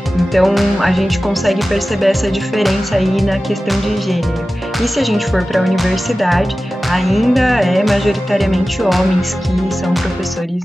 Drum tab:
HH |xxxxxx-xxxxxxxxx|xxxxxx-xxxxxxxxx|xxxxxx-xxxxxxxxx|xxxxxx-xxxxxxxxx|
CP |----x-------x---|----x-------x---|----x-------x---|----x-------x---|
BD |o-o-o---o---o---|o---o-o-o---o---|o-o-o---o---o---|o---o-o-o---o---|

HH |xxxxxx-xxxxxxxxx|
CP |----x-------x---|
BD |o-o-o---o---o---|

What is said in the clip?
Então a gente consegue perceber essa diferença aí na questão de gênero. E se a gente for para a universidade, ainda é majoritariamente homens que são professores